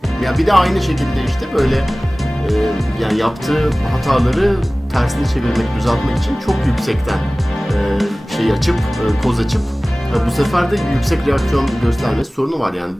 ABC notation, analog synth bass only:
X:1
M:4/4
L:1/16
Q:"Swing 16ths" 1/4=98
K:Eb
V:1 name="Analog synth bass" clef=bass
C,,6- C,, B,,, z2 C,,2 z2 _D,,2 | z2 C,,2 z3 B,,,4- B,,, B,,,2 _D,,2 | C,,6- C,, B,,, z2 C,,2 z2 _D,,2 | z2 C,,2 z3 B,,,4- B,,, B,,,2 _D,,2 |
C,,6- C,, B,,, z2 C,,2 z2 _D,,2 |]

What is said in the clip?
Ya bir de aynı şekilde işte böyle e, yani yaptığı hataları tersini çevirmek, düzeltmek için çok yüksekten e, şeyi açıp, e, koz açıp e, bu Evet. sefer de yüksek reaksiyon göstermesi sorunu var yani.